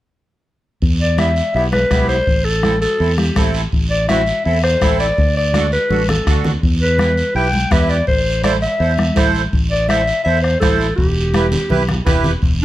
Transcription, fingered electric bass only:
0.82 E2
1.55 B1
1.91 B1
2.27 A1
3.00 E2
3.36 A1
3.73 A1
4.46 E2
4.82 A1
5.18 D2
5.90 A1
6.27 D2
6.63 E2
7.35 B1
7.72 E2
8.08 A1
8.80 E2
9.17 A1
9.53 A1
10.26 E2
10.62 A1
10.98 E1
11.71 B1
12.06 E1
12.43 E1

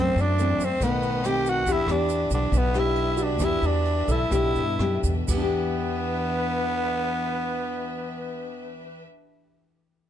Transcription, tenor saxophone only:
0.00 C4
0.21 D4
0.65 C4
0.83 B3
1.26 G4
1.50 F#4
1.72 E4
1.91 D4
2.34 D4
2.58 B3
2.79 E4
3.23 D4
3.45 E4
3.66 D4
4.11 E4
4.35 E4
5.30 B3

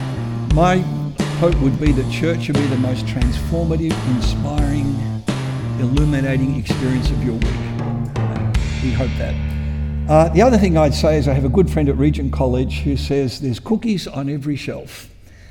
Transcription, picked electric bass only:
Already playing: C3
0.17 A#2
0.51 D3
1.19 D3
1.86 A#2
2.55 A2
3.22 D2
3.90 A2
4.58 A2
5.28 C3
5.62 A#2
5.98 D3
6.69 D3
7.43 A#2
8.17 A2
8.55 D2

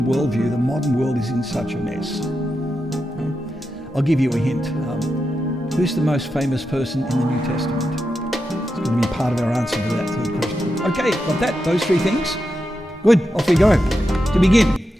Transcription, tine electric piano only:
Already playing: F3 G#3 D#4 G4
0.12 F3 G#3 D#4 G4
0.39 F3 G#3 D#4 G4
1.51 F3 G#3 D#4 G#4
1.96 F3 G#3 D#4 G4
2.13 F3 G#3 D#4 G#4
2.21 D#3 A#3 C4 G#4
2.91 D#3 A#3 C4 G#4
3.18 D#3 A#3 C4 G#4
4.30 D#3 A#3 C4 A#4
4.75 D#3 A#3 C4 G#4
4.92 D#3 A#3 C4 A#4
5.00 D#3 A#3 C4 G#4
5.71 D#3 A#3 C4 G#4
5.97 D#3 A#3 C4 G#4
7.09 D#3 A#3 C4 A#4
7.53 D#3 A#3 C4 A#4
8.49 F3 G#3 D#4 G4
8.76 F3 G#3 D#4 G4
9.88 F3 G#3 D#4 G#4
10.33 F3 G#3 D#4 G4
10.50 F3 G#3 D#4 G#4
10.58 F3 G#3 D#4 G4
11.29 F3 G#3 D#4 G4
11.98 F3 G#3 D#4 G4
13.54 F3 G#3 D#4 G4
14.08 F3 G#3 D#4 G4
14.34 F3 G#3 D#4 G4

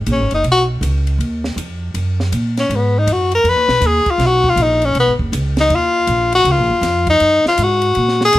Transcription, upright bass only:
0.07 A#1
0.20 G#1
0.32 F#1
0.44 B1
0.81 C#2
1.18 D#2
1.56 F2
1.94 F#2
2.32 A#2
2.69 G#2
3.07 F#2
3.44 F2
3.56 D#2
3.68 B1
3.81 D#2
4.06 muted upright bass stroke
4.18 B1
4.56 A#1
4.95 B1
5.08 G#1
5.19 F#1
5.32 C#2
5.69 D#2
6.07 A#1
6.44 C#2
6.58 A#1
6.70 F#1
6.81 F2
7.20 F#2
7.45 muted upright bass stroke
7.58 G#2
7.96 A#2
8.35 C#3

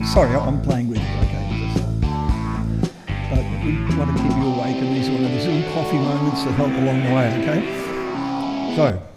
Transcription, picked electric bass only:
Already playing: A1
0.16 A1
0.44 A1
0.97 G1
1.50 A1
1.76 A1
2.02 D2
2.29 A1
2.56 A1
3.09 G1
3.63 A1
3.89 E2
4.15 A1

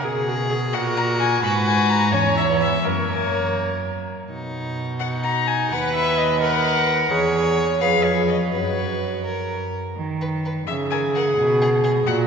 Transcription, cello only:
0.04 B2
0.73 A#2
1.43 G#2
2.13 E2
2.85 F#2
4.29 B2
5.72 D#2
7.11 E2
7.81 F2
8.53 F#2
9.97 D#3
10.68 C#3
11.37 B2
12.07 A#2

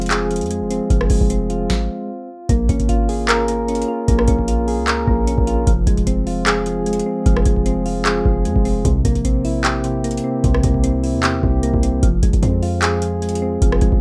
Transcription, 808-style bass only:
Already playing: F1
0.41 F2
0.61 F1
0.90 F1
1.10 F1
1.21 F1
2.49 A#1
2.69 G#1
4.08 A#1
4.28 A#1
4.78 C#2
5.08 A#1
5.38 A#1
5.67 F1
5.87 F1
7.26 F1
7.46 F1
8.25 F1
8.45 F2
8.56 F1
8.85 C2
9.05 A#1
10.44 C2
10.64 C2
11.14 E2
11.43 C2
11.74 C2
12.03 F1
12.23 F1
12.33 F1
12.43 F2
13.62 F1
13.82 F1
13.92 F1

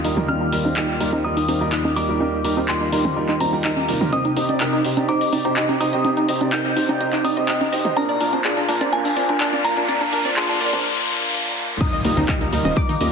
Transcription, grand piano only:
0.04 G3 A#3 D#4 F4 A#4
0.17 G3 A#3 D#4 F4 A#4
0.29 G3 A#3 D#4 F4 A#4
0.53 G3 A#3 D#4 F4 A#4
0.65 G3 A#3 D#4 F4 C5
0.76 G3 A#3 D#4 F4 G4
1.00 G3 A#3 D#4 F4 A#4
1.13 G3 A#3 C5
1.24 G3 A#3 D#4 F4 A#4
1.48 G3 A#3 D#4 F4 C5
1.61 G3 A#3 D#4 F4 A#4
1.72 G3 A#3 D#4 F4
1.96 G3 A#3 D#4 F4 A#4
2.09 G3 A#3 D#4 F4 A#4
2.20 G3 A#3 D#4 F4 A#4
2.44 G3 A#3 D#4 F4 A#4
2.57 G3 A#3 D#4 F4 C5
2.68 G3 A#3 D#4 F4 G4
2.92 G3 A#3 D#4 F4 A#4
3.05 A#3 D#4 F4
3.16 G3 A#3 D#4 F4 A#4
3.40 G3 A#3 D#4 F4 C5
3.53 G3 A#3 D#4 F4 A#4
3.64 G3 A#3 D#4 F4 D#5
3.88 C3 G3 A#3 D#4 F4 A#4
4.01 C3 G3 A#3 D#4 F4 A#4
4.13 C3 D#4 G4 C5
4.37 C3 D#4 G4 C5
4.49 C3 D#4 G4 D5
4.61 C3 D#4 G4 A#4
4.85 C3 D#4 G4 C5
4.97 C3 D#4 G4 D5
5.09 C3 D#4 G4 C5
5.33 C3 D#4 G4 D5
5.45 C3 D#4 G4 C5
5.57 C3 D#4 G4 D#5
5.80 C3 D#4 G4 C5
5.93 C3 D#4 G4 C5
6.04 C3 D#4 G4 C5
6.28 C3 D#4 G4 C5
6.41 C3 D#4 G4 D5
6.52 C3 D#4 G4 A#4
6.76 C3 D#4 G4 C5
6.89 C3 D#4 G4 D5
7.01 C3 D#4 G4 C5
7.25 C3 D#4 G4 D5
7.37 C3 D#4 G4 C5
7.49 C3 D#4 G4 D#5
7.73 D#4 G4 C5
7.85 D#4 G4 C5
7.97 A#2 D4 F4 A#4
8.21 A#2 D4 F4 A#4
8.33 A#2 D4 F4 C5
8.45 A#2 D4 F4 G#4
8.69 A#2 D4 F4 A#4
8.81 A#2 D4 F4 C5
8.93 A#2 D4 F4 A#4
9.17 A#2 D4 F4 C5
9.29 A#2 D4 F4 A#4
9.41 A#2 D4 F4 D5
9.65 A#2 D4 F4 A#4
9.77 A#2 D4 F4 A#4
9.89 A#2 D4 F4 A#4
10.12 A#2 D4 F4 A#4
10.25 A#2 D4 F4 C5
10.37 A#2 D4 F4 G#4
10.61 A#2 D4 F4 A#4
10.73 A#2 D4 F4 C5
11.81 G3 A#3 D#4 F4 A#4
12.05 G3 A#3 D#4 F4 A#4
12.17 G3 A#3 D#4 F4 C5
12.29 G3 A#3 D#4 F4 G4
12.53 G3 A#3 D#4 F4 A#4
12.65 G3 A#3 D#4 F4 C5
12.77 G3 A#3 D#4 F4 A#4
13.01 G3 A#3 D#4 F4 A#4

